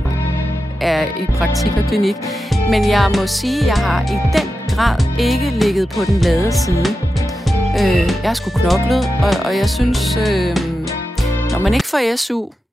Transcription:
0.03 fingered electric bass C2, string section F3 A3 D#4
0.95 string section F3 A3 D#4
1.28 fingered electric bass A#1, string section A#2 F3 C4 D4
1.77 fingered electric bass C2
2.19 string section A#2 F3 C4 D4
2.49 fingered electric bass G1, string section G2 G3 A#3 A4, flute G5, kick, closed hi-hat
2.80 string section G2 G3 A#3 A4, closed hi-hat
2.99 flute D#5, kick
3.12 flute D5, snare, closed hi-hat
3.45 flute D5, open hi-hat
3.61 string section G2 G3 A#3 A4, kick
3.74 fingered electric bass C2, string section C3 G3 A#3 D#4, flute F5, closed hi-hat
4.03 flute G5
4.07 string section C3 G3 A#3 D#4, closed hi-hat
4.25 kick
4.37 snare, closed hi-hat
4.68 kick, closed hi-hat
4.86 fingered electric bass A#1
4.98 fingered electric bass C2, string section F3 A3 D#4, kick, closed hi-hat
5.31 closed hi-hat
5.61 snare, closed hi-hat
5.90 string section F3 A3 D#4, open hi-hat
6.09 kick
6.22 fingered electric bass A#1, string section A#2 F3 C4 D4, kick, closed hi-hat
6.54 kick, closed hi-hat
6.72 fingered electric bass C2
6.85 snare, closed hi-hat
7.03 kick
7.14 string section A#2 F3 C4 D4, kick, closed hi-hat
7.45 fingered electric bass G1, string section G2 G3 A#3 A4, flute G5, kick, closed hi-hat
7.75 string section G2 G3 A#3 A4, closed hi-hat
7.94 flute D#5, kick
8.07 flute D5, snare, closed hi-hat
8.38 flute D5, open hi-hat
8.55 string section G2 G3 A#3 A4, kick
8.69 fingered electric bass C2, string section C3 G3 A#3 D#4, flute F5, closed hi-hat
8.99 string section C3 G3 A#3 D#4, flute G5, closed hi-hat
9.19 kick
9.32 snare, closed hi-hat
9.63 kick, closed hi-hat
9.81 fingered electric bass A#1
9.93 fingered electric bass C2, string section F3 A3 D#4, closed hi-hat
10.25 closed hi-hat
10.56 snare, closed hi-hat
10.85 string section F3 A3 D#4, closed hi-hat
11.16 fingered electric bass A#1, string section A#2 A#3 D4 C5, closed hi-hat
11.50 closed hi-hat
11.66 fingered electric bass C2

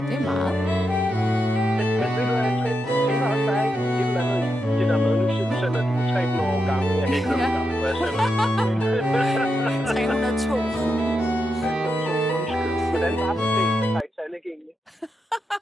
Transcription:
Already playing: harpsichord C#3 D4, cello C#3
0.01 violin D4 D5
0.20 harpsichord A3 C#4, violin C#4 C#5
0.24 cello F#2, harpsichord F#2
0.46 violin D4 D5
0.67 violin E4 E5
0.90 violin G4 G5
1.12 cello A2, harpsichord A2, violin F#4 F#5
1.56 violin G4 G5
1.78 violin A4 A5
1.98 cello B2, harpsichord B2 D4, violin F#4 F#5
2.43 violin G4 G5
2.66 violin A4 A5
2.84 cello C#3, harpsichord A3 C#4 E4, violin B4 B5
2.88 harpsichord C#3
3.10 violin G4 G5
3.31 violin A4 A5
3.53 violin G4 G5
3.75 cello B2, harpsichord B2, violin F#4 F#5
4.19 violin E4 E5
4.41 violin D4 D5
4.63 cello A2, harpsichord A2, violin C#4 C#5
5.28 violin E4 E5
5.47 harpsichord B3 D4, violin D4
5.51 cello B2, harpsichord B2, violin D5
5.73 violin E4 E5
5.94 violin F#4 F#5
6.38 cello F#2, harpsichord F#2, violin G4 G5
6.82 violin A4 A5
7.05 violin B4 B5
7.22 cello E2, harpsichord B3 D4 E4
7.27 harpsichord E2, violin G4 G5
7.71 violin A4 A5
7.94 violin B4 B5
8.10 harpsichord A3 E4 G4
8.15 cello A2, harpsichord A2, violin C#5 C#6
8.21 violin D6
8.29 violin C#6
8.58 violin B4 B5
8.80 violin A4 A5
9.01 cello C#3, harpsichord C#3, violin G4 G5
9.45 violin F#4 F#5
9.67 violin E4 E5
9.85 cello D2, harpsichord A3 D4 F#4, violin D5
9.89 harpsichord D2, violin D4
10.55 violin E4 E5
10.72 cello D#2, harpsichord A3 B3 F#4, violin D#5
10.77 harpsichord D#2, violin D#4
10.98 violin E4 E5
11.19 violin F#4 F#5
11.62 cello D#3, harpsichord D#3, violin G4 G5
11.85 violin B4 B5
12.06 violin A4 A5
12.29 violin B4 B5
12.48 cello E2, harpsichord E2 B3 E4, violin G4 G5
12.94 violin A4 A5
13.16 violin B4 B5
13.35 cello A2, harpsichord A3 C#4 E4, violin C#5
13.39 harpsichord A2, violin C#6
13.81 violin B4 B5

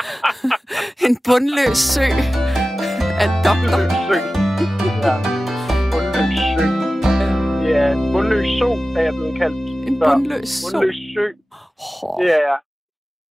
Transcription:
1.66 upright bass C2, steel-string acoustic guitar C3, five-string banjo G3
1.89 five-string banjo C4
2.10 steel-string acoustic guitar A2, mandolin C4 E4 C5 G5 A5, five-string banjo E4, fiddle E5
2.33 five-string banjo E3, fiddle D5, mandolin F#5
2.55 steel-string acoustic guitar G2, mandolin C4 E4 C5 G5, five-string banjo C4, fiddle E5
2.78 five-string banjo E4, fiddle D5, mandolin F5
3.00 upright bass F2, steel-string acoustic guitar F2, five-string banjo F3, fiddle C5, mandolin E5
3.23 five-string banjo A3, fiddle E5, mandolin G5
3.44 steel-string acoustic guitar F3 A3 C4 F4, mandolin C4 F4 C5 A5, five-string banjo G4, fiddle F5
3.68 steel-string acoustic guitar C4 F4, five-string banjo F4, fiddle D5, mandolin F#5
3.89 steel-string acoustic guitar F3 A3 C4 F4, five-string banjo A3, mandolin C4 F4 C5 G5 A5, fiddle C5
4.13 five-string banjo F4, fiddle D5, mandolin F5
4.34 upright bass G2, steel-string acoustic guitar G2, five-string banjo D4, fiddle B4, mandolin E5
4.58 five-string banjo G3, fiddle B4, mandolin D#5
4.79 steel-string acoustic guitar A2, mandolin B3 G4 D5 G5, five-string banjo B3, fiddle B4
5.02 five-string banjo D4, fiddle A4, mandolin C5
5.24 steel-string acoustic guitar B2, mandolin B3 G4 B4 D5 G5, five-string banjo B3, fiddle G4
5.47 five-string banjo G3, fiddle A4, mandolin C5
5.69 upright bass C2, steel-string acoustic guitar C3, five-string banjo G3, fiddle G4, mandolin D5
5.92 five-string banjo C4, fiddle D5, mandolin F5
6.13 steel-string acoustic guitar E3 G3 C4 E4, mandolin C4 E4 C5 G5 A5, five-string banjo E4, fiddle E5
6.36 five-string banjo E3, steel-string acoustic guitar C4 E4, fiddle E5, mandolin G5
6.58 steel-string acoustic guitar E3 G3 C4 E4, mandolin C4 E4 C5 E5 G5, five-string banjo C4, fiddle C5
6.80 steel-string acoustic guitar C4 E4, five-string banjo E4
7.02 upright bass C2, steel-string acoustic guitar C3 E3 G3 C4 E4, five-string banjo G3 C4, mandolin C4 E4 C5 E5 G5, fiddle C5
7.08 five-string banjo E4 G4

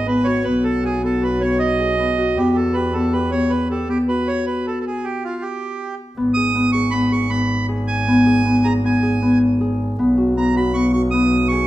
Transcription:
Already playing: double bass G#1, harp C#4 G#4
0.07 harp B3, accordion B4
0.24 harp F#4, accordion C#5
0.44 double bass B1, harp B3, accordion B4
0.64 accordion A4
0.83 harp F#4, accordion G#4
1.03 harp B3, accordion A4
1.22 harp F#4, accordion B4
1.41 harp B3, accordion C#5
1.59 accordion D#5
1.80 harp G#4
1.99 harp B3
2.18 harp F#4
2.36 double bass E2, harp B3, accordion G4
2.56 accordion A4
2.74 harp G4, accordion B4
2.94 harp B3, accordion A4
3.13 harp G4, accordion B4
3.31 harp B3, accordion C#5
3.50 accordion B4
3.71 harp G4, accordion A4
3.89 harp B3, accordion G4
4.08 harp F#4, accordion B4
4.28 accordion C#5
4.46 accordion B4
4.67 accordion A4
4.80 accordion A4
4.87 accordion G#4
5.04 accordion G4
5.24 accordion F4
5.42 accordion G4
6.17 double bass G#1, harp B3
6.34 harp G#4, accordion D#6
6.55 harp B3
6.72 harp G#4, accordion C#6
6.91 harp B3, accordion B5
7.12 harp G#4, accordion C#6
7.30 harp B3, accordion B5
7.69 harp G#4
7.88 accordion G#5
8.08 harp B3
8.26 harp G#4
8.45 harp B3
8.64 harp G#4, accordion A#5
8.84 harp B3, accordion G#5
9.03 harp G#4
9.22 harp B3
9.61 harp G#4
9.99 double bass B1, harp B3
10.17 harp F#4
10.37 harp B3, accordion A#5
10.56 harp F#4, accordion B5
10.74 harp B3, accordion C#6
10.93 harp F#4, accordion C#6
11.11 harp B3, accordion D#6
11.48 harp G#4, accordion C#6

